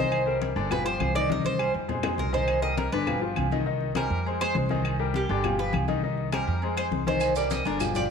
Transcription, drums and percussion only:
0.12 high conga, low agogo, claves
0.27 high conga
0.42 high conga, low agogo
0.56 high conga, low agogo
0.71 high conga, low conga, low agogo, claves
0.86 high conga
1.00 high conga, low agogo, claves
1.15 low agogo
1.30 high conga
1.45 high conga
1.59 low agogo, claves
1.89 low conga, low agogo
2.03 low conga, low agogo, claves
2.18 low conga
2.33 low conga, low agogo
2.48 high conga, low agogo, claves
2.63 high conga
2.78 high conga, low agogo
2.92 high conga, low agogo
3.07 high conga, low conga, low agogo, claves
3.22 high conga
3.36 high conga, low agogo, claves
3.51 high conga, low agogo
3.66 high conga
3.81 high conga
3.95 high conga, low agogo, claves
4.25 high conga, low agogo
4.40 high conga, low agogo, claves
4.55 high conga
4.69 high conga, low agogo
4.85 high conga, low agogo, claves
4.99 high conga
5.14 high conga, low agogo
5.29 high conga, low agogo
5.44 high conga, low conga, low agogo, claves
5.59 high conga
5.73 high conga, low agogo, claves
5.88 high conga, low agogo
6.03 high conga
6.18 high conga
6.32 high conga, low agogo, claves
6.62 high conga, low agogo
6.77 high conga, low agogo, claves
6.92 high conga
7.07 high conga, low agogo
7.20 high conga, low agogo, claves, maracas
7.36 high conga, maracas
7.50 high conga, low agogo, maracas
7.65 low agogo, maracas
7.80 high conga, low conga, low agogo, claves, maracas
7.95 high conga, low conga, maracas

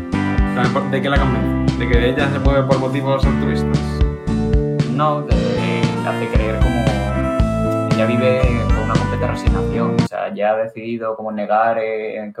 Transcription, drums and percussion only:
0.12 open hi-hat
0.38 kick
0.64 snare, open hi-hat
1.16 kick, open hi-hat
1.68 snare, open hi-hat
1.94 kick
2.19 open hi-hat
2.45 kick
2.71 snare, open hi-hat
3.23 kick, open hi-hat
3.74 snare, open hi-hat
4.01 kick
4.27 open hi-hat
4.53 kick
4.80 snare, open hi-hat
5.31 kick, crash
5.83 snare, open hi-hat
6.35 kick, open hi-hat
6.61 kick
6.87 snare, open hi-hat
7.40 kick, open hi-hat
7.91 snare, open hi-hat
8.43 kick, open hi-hat
8.69 kick
8.95 snare, open hi-hat
9.47 kick, open hi-hat
9.99 snare, open hi-hat

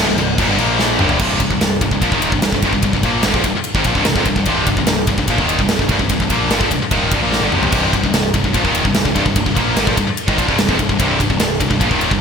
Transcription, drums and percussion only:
0.18 crash
0.38 kick, crash
0.58 crash
0.79 snare
0.99 mid tom
1.09 floor tom
1.19 kick, crash
1.40 kick, ride
1.51 kick
1.61 snare, ride
1.81 kick, ride
1.91 kick
2.02 kick, ride
2.12 kick
2.22 ride
2.32 kick
2.42 snare, ride
2.52 kick
2.62 kick, ride
2.73 kick
2.82 kick, ride
2.93 kick
3.03 kick, ride
3.23 snare, ride
3.34 kick
3.44 kick, ride
3.64 ride
3.75 kick
3.84 kick, ride
3.95 kick
4.05 snare, ride
4.16 kick
4.25 kick, ride
4.36 kick
4.45 kick, ride
4.67 kick, ride
4.77 kick
4.87 snare, ride
5.07 kick, ride
5.18 kick
5.28 kick, ride
5.38 kick
5.49 ride
5.59 kick
5.69 snare, ride
5.79 kick
5.89 kick, ride
5.99 kick
6.09 kick, ride
6.20 kick
6.30 kick, ride
6.51 snare, ride
6.61 kick
6.71 kick, ride
6.91 kick, ride
7.11 kick, ride
7.32 snare
7.52 mid tom
7.63 floor tom
7.72 kick, crash
7.93 kick, ride
8.04 kick
8.14 snare, ride
8.34 kick, ride
8.44 kick
8.54 kick, ride
8.65 kick
8.75 ride
8.85 kick
8.94 snare, ride
9.05 kick
9.16 kick, ride
9.26 kick
9.36 kick, ride
9.46 kick
9.57 kick, ride
9.77 snare, ride
9.87 kick
9.97 kick, ride
10.17 ride
10.28 kick
10.38 kick, ride
10.48 kick
10.58 snare, ride
10.69 kick
10.79 kick, ride
10.89 kick
11.00 kick, ride
11.20 kick, ride
11.30 kick
11.40 snare, ride
11.61 kick, ride
11.71 kick
11.81 kick, ride
11.91 kick
12.01 ride
12.11 kick

